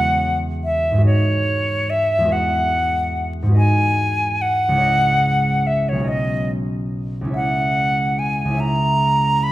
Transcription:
Already playing: harp E2 G#3 E4 F#4 B4 C#5, flute F#5
0.64 flute E5
0.91 harp G#2 G#3
0.98 harp F#4 B4
1.04 flute C#5, harp D#5
1.90 flute E5
2.18 harp E2 G#3
2.25 harp F#4 B4
2.30 harp E5, flute F#5
3.43 harp G#2 G#3
3.49 harp F#4 B4
3.54 harp D#5, flute G#5
4.42 flute F#5
4.68 harp C#2 G#3
4.74 harp E4 C#5
4.80 harp D#5
5.67 flute E5
5.89 harp B1, flute C#5
5.95 harp C#4 F#4
6.01 harp C#5 D#5
6.08 flute D#5
7.21 harp C#2 C#4
7.27 harp E4 C#5
7.33 harp E5, flute F#5
8.19 flute G#5
8.45 harp C#2 C#4
8.51 harp E4 C#5
8.57 harp E5, flute A#5
9.43 flute B5

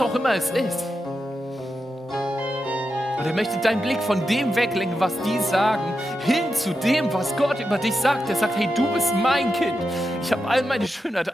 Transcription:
Already playing: harpsichord D#3 A#3 C#4, bassoon D#3, violin C#4
0.00 violin C#5
0.51 harpsichord F3, bassoon F3
1.05 harpsichord C#3, bassoon C#3
1.58 harpsichord C3, bassoon C3
2.09 harpsichord C#3 C#4 F4, bassoon C#3, violin G#5
2.13 violin G#4
2.38 violin C5 C6
2.65 harpsichord C3, bassoon C3, violin A#4 A#5
2.91 violin G#4 G#5
3.17 bassoon A#2, harpsichord A#2, violin F#4 F#5
3.43 violin F4 F5
3.69 bassoon G#2, harpsichord G#2, violin D#4 D#5
4.20 harpsichord C3, bassoon C3, violin F4 F5
4.71 harpsichord A#2, bassoon A#2
4.96 violin C#4 C#5
5.17 harpsichord G#3 D#4 F#4
5.21 harpsichord C3, bassoon C3, violin D#4 D#5
5.47 violin F4 F5
5.72 harpsichord C#3, bassoon C#3, violin G#4 G#5
5.97 violin F#4 F#5
6.24 harpsichord D#3, bassoon D#3, violin F4 F5
6.50 violin C#4 C#5
6.75 harpsichord C3, bassoon C3, violin D#4 D#5
7.23 harpsichord C#3 C#4 F4, bassoon C#3, violin F4
7.27 violin F5
7.51 violin F#4 F#5
7.76 harpsichord C3, bassoon C3, violin A#4 A#5
8.02 violin G#4 G#5
8.24 bassoon A#2, harpsichord A#2 C#4 F4, violin F4 F5
8.77 harpsichord G#2, bassoon G#2
9.28 harpsichord F#2, bassoon F#2
9.78 harpsichord F2, bassoon F2, violin C4 C5
10.29 harpsichord G#2, bassoon G#2, violin C#4 C#5
10.80 harpsichord F#2, bassoon F#2, violin A#3 A#4

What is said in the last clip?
auch immer es ist. Und er möchte deinen Blick von dem weglenken, was die sagen, hin zu dem, was Gott über dich sagt. Der sagt, hey, du bist mein Kind. Ich habe all meine Schönheit,